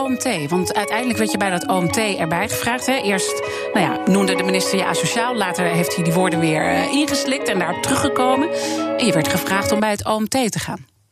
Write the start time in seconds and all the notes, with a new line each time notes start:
Already playing: B4
0.05 D#5
0.36 B5
0.52 G#4 G#5
0.83 C#5
0.98 C#5 D#5
1.13 D#4
1.29 G#5
1.45 F#5
1.59 C#4
1.75 C#5
1.89 C#5 G#5 C#6
2.20 D#5
2.35 B4
2.50 G#2 F#4 B4 D#5
2.66 G#5
2.81 C#5 B5
2.98 G#5
3.12 G#4 D#5
3.28 C#5
3.42 D#5 B5
3.58 C#5
3.73 D#4 G#5
3.89 F#5
4.04 C#5
4.19 C#4 C#5
4.34 G#5 C#6
4.49 C#5
4.65 C#5 D#5
4.81 G#4
4.95 B4 D#5
5.11 G#5
5.26 C#5 B5
5.42 G#5
5.57 G#4 D#5
5.72 C#5
5.87 D#5 B5
6.03 C#5
6.19 D#4 G#5
6.34 F#5
6.49 C#5
6.64 C#4 C#5
6.80 G#5 C#6
6.95 C#5
7.10 C#5 D#5
7.25 G#4
7.39 A#1 G#4 A#4 C#5 D#5
7.56 G#5
7.71 G#4 C#5 A#5
7.87 G#5
8.02 G#4 D#5
8.17 C#5
8.32 D#5 A#5
8.48 C#5
8.62 D#4 G#5
8.78 E5
8.94 C#5
9.10 C#4 C#5
9.24 G#5 C#6
9.40 C#5
9.55 C#5 D#5
9.70 G#4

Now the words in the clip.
OMT? Want uiteindelijk werd je bij dat OMT erbij gevraagd. Hè? Eerst nou ja, noemde de minister je asociaal. Later heeft hij die woorden weer uh, ingeslikt en daarop teruggekomen. En je werd gevraagd om bij het OMT te gaan.